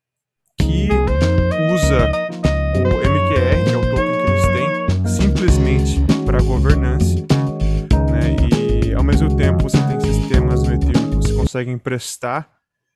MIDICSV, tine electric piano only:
0, 0, Header, 1, 2, 480
1, 0, Start_track
1, 0, Tempo, 608519
1, 480, Time_signature, 4, 2, 24, 8
1, 9047, End_track
2, 0, Start_track
2, 0, Title_t, "Tine electric piano"
2, 0, Program_c, 0, 4
2, 468, Note_on_c, 0, 53, 63
2, 474, Note_on_c, 0, 58, 65
2, 480, Note_on_c, 0, 63, 62
2, 482, Note_on_c, 0, 68, 72
2, 889, Note_off_c, 0, 53, 0
2, 892, Note_off_c, 0, 58, 0
2, 895, Note_off_c, 0, 63, 0
2, 896, Note_off_c, 0, 68, 0
2, 951, Note_on_c, 0, 53, 62
2, 956, Note_on_c, 0, 58, 57
2, 960, Note_on_c, 0, 63, 57
2, 967, Note_on_c, 0, 70, 64
2, 1371, Note_off_c, 0, 53, 0
2, 1374, Note_off_c, 0, 58, 0
2, 1376, Note_off_c, 0, 63, 0
2, 1379, Note_off_c, 0, 70, 0
2, 1432, Note_on_c, 0, 53, 58
2, 1434, Note_on_c, 0, 58, 53
2, 1440, Note_on_c, 0, 63, 51
2, 1444, Note_on_c, 0, 70, 67
2, 1750, Note_off_c, 0, 53, 0
2, 1751, Note_off_c, 0, 58, 0
2, 1754, Note_off_c, 0, 63, 0
2, 1756, Note_off_c, 0, 70, 0
2, 1802, Note_on_c, 0, 53, 58
2, 1805, Note_on_c, 0, 58, 54
2, 1808, Note_on_c, 0, 63, 53
2, 1814, Note_on_c, 0, 65, 67
2, 2142, Note_off_c, 0, 53, 0
2, 2146, Note_off_c, 0, 58, 0
2, 2152, Note_off_c, 0, 63, 0
2, 2152, Note_on_c, 0, 53, 59
2, 2155, Note_on_c, 0, 58, 50
2, 2162, Note_on_c, 0, 63, 53
2, 2163, Note_off_c, 0, 65, 0
2, 2165, Note_on_c, 0, 68, 66
2, 2573, Note_off_c, 0, 53, 0
2, 2575, Note_off_c, 0, 58, 0
2, 2578, Note_off_c, 0, 63, 0
2, 2580, Note_off_c, 0, 68, 0
2, 2643, Note_on_c, 0, 53, 55
2, 2645, Note_on_c, 0, 58, 55
2, 2651, Note_on_c, 0, 63, 51
2, 2657, Note_on_c, 0, 70, 66
2, 3059, Note_off_c, 0, 53, 0
2, 3060, Note_off_c, 0, 58, 0
2, 3063, Note_off_c, 0, 63, 0
2, 3066, Note_off_c, 0, 70, 0
2, 3123, Note_on_c, 0, 53, 64
2, 3123, Note_on_c, 0, 58, 59
2, 3131, Note_on_c, 0, 63, 60
2, 3136, Note_on_c, 0, 68, 74
2, 3437, Note_off_c, 0, 53, 0
2, 3437, Note_off_c, 0, 58, 0
2, 3441, Note_off_c, 0, 63, 0
2, 3443, Note_off_c, 0, 68, 0
2, 3494, Note_on_c, 0, 53, 66
2, 3501, Note_on_c, 0, 58, 60
2, 3501, Note_on_c, 0, 63, 58
2, 3509, Note_on_c, 0, 70, 73
2, 3895, Note_off_c, 0, 53, 0
2, 3899, Note_off_c, 0, 58, 0
2, 3899, Note_off_c, 0, 63, 0
2, 3903, Note_off_c, 0, 70, 0
2, 3976, Note_on_c, 0, 53, 76
2, 3978, Note_on_c, 0, 58, 73
2, 3985, Note_on_c, 0, 63, 74
2, 3988, Note_on_c, 0, 70, 91
2, 4276, Note_off_c, 0, 53, 0
2, 4277, Note_off_c, 0, 58, 0
2, 4281, Note_off_c, 0, 63, 0
2, 4282, Note_off_c, 0, 70, 0
2, 4319, Note_on_c, 0, 51, 90
2, 4324, Note_on_c, 0, 56, 85
2, 4330, Note_on_c, 0, 61, 79
2, 4335, Note_on_c, 0, 66, 94
2, 4737, Note_off_c, 0, 51, 0
2, 4740, Note_off_c, 0, 56, 0
2, 4743, Note_off_c, 0, 61, 0
2, 4745, Note_off_c, 0, 66, 0
2, 4794, Note_on_c, 0, 51, 82
2, 4798, Note_on_c, 0, 56, 80
2, 4804, Note_on_c, 0, 61, 82
2, 4809, Note_on_c, 0, 66, 95
2, 5215, Note_off_c, 0, 51, 0
2, 5217, Note_off_c, 0, 56, 0
2, 5220, Note_off_c, 0, 61, 0
2, 5222, Note_off_c, 0, 66, 0
2, 5283, Note_on_c, 0, 51, 78
2, 5287, Note_on_c, 0, 56, 75
2, 5289, Note_on_c, 0, 61, 70
2, 5296, Note_on_c, 0, 66, 88
2, 5699, Note_off_c, 0, 51, 0
2, 5701, Note_off_c, 0, 56, 0
2, 5702, Note_off_c, 0, 61, 0
2, 5705, Note_off_c, 0, 66, 0
2, 5762, Note_on_c, 0, 51, 87
2, 5764, Note_on_c, 0, 56, 86
2, 5770, Note_on_c, 0, 61, 84
2, 5775, Note_on_c, 0, 66, 94
2, 6178, Note_off_c, 0, 51, 0
2, 6179, Note_off_c, 0, 56, 0
2, 6182, Note_off_c, 0, 61, 0
2, 6184, Note_off_c, 0, 66, 0
2, 6245, Note_on_c, 0, 51, 89
2, 6248, Note_on_c, 0, 56, 79
2, 6252, Note_on_c, 0, 61, 82
2, 6254, Note_on_c, 0, 63, 103
2, 6659, Note_off_c, 0, 51, 0
2, 6660, Note_off_c, 0, 56, 0
2, 6662, Note_off_c, 0, 61, 0
2, 6663, Note_off_c, 0, 63, 0
2, 6717, Note_on_c, 0, 51, 81
2, 6718, Note_on_c, 0, 56, 84
2, 6725, Note_on_c, 0, 61, 79
2, 6726, Note_on_c, 0, 68, 94
2, 7134, Note_off_c, 0, 51, 0
2, 7134, Note_off_c, 0, 56, 0
2, 7138, Note_off_c, 0, 61, 0
2, 7138, Note_off_c, 0, 68, 0
2, 7199, Note_on_c, 0, 51, 80
2, 7205, Note_on_c, 0, 56, 70
2, 7209, Note_on_c, 0, 61, 73
2, 7215, Note_on_c, 0, 66, 87
2, 7438, Note_on_c, 0, 75, 65
2, 7614, Note_off_c, 0, 51, 0
2, 7617, Note_off_c, 0, 56, 0
2, 7619, Note_off_c, 0, 61, 0
2, 7622, Note_off_c, 0, 66, 0
2, 7662, Note_off_c, 0, 75, 0
2, 7674, Note_on_c, 0, 51, 94
2, 7681, Note_on_c, 0, 56, 85
2, 7682, Note_on_c, 0, 78, 68
2, 7686, Note_on_c, 0, 61, 80
2, 7691, Note_on_c, 0, 68, 103
2, 7905, Note_off_c, 0, 78, 0
2, 7925, Note_on_c, 0, 82, 61
2, 8091, Note_off_c, 0, 51, 0
2, 8094, Note_off_c, 0, 56, 0
2, 8097, Note_off_c, 0, 61, 0
2, 8099, Note_off_c, 0, 68, 0
2, 8146, Note_off_c, 0, 82, 0
2, 8153, Note_on_c, 0, 51, 92
2, 8154, Note_on_c, 0, 56, 85
2, 8160, Note_on_c, 0, 61, 85
2, 8166, Note_on_c, 0, 66, 107
2, 8569, Note_off_c, 0, 51, 0
2, 8570, Note_off_c, 0, 56, 0
2, 8573, Note_off_c, 0, 61, 0
2, 8576, Note_off_c, 0, 66, 0
2, 8627, Note_on_c, 0, 51, 93
2, 8632, Note_on_c, 0, 56, 75
2, 8635, Note_on_c, 0, 61, 85
2, 8639, Note_on_c, 0, 68, 99
2, 9045, Note_off_c, 0, 51, 0
2, 9047, Note_off_c, 0, 56, 0
2, 9047, Note_off_c, 0, 61, 0
2, 9047, Note_off_c, 0, 68, 0
2, 9047, End_track
0, 0, End_of_file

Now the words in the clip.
que usa o MQR, que é o token que eles têm, simplesmente para governança, né? E ao mesmo tempo você tem sistemas no Ethereum que você consegue emprestar